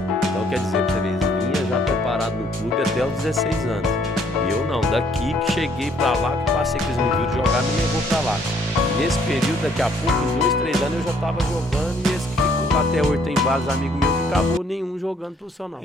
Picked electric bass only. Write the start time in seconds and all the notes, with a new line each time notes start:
Already playing: F#2
0.22 F#2
0.56 F#2
0.89 F#2
1.21 F#2
1.55 F#2
1.87 A1
2.86 A1
3.18 A1
3.52 A1
3.84 A1
4.17 A1
4.50 F#1
4.83 E1
5.49 E1
5.82 E1
6.15 E1
6.47 E1
6.80 E1
7.13 G#1
7.46 A1
8.11 A1
8.45 A1
8.77 A1
9.10 A1
9.44 A1
9.76 A1
10.09 B1
10.75 B1
11.07 B1
11.40 B1
11.72 B1
12.06 B1
12.38 D2
12.71 E2
13.36 E2
13.69 E2
14.02 E2
14.35 E2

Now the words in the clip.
Então quer dizer, pra você ver, eles vinham já preparado no clube até os 16 anos. E eu não, daqui que cheguei para lá, que passei que eles me viram jogar, me levou para lá. E nesse período, daqui a pouco, em dois, três anos, eu já estava jogando e esse que ficou lá até hoje tem vários amigos meus que acabou nenhum jogando profissional.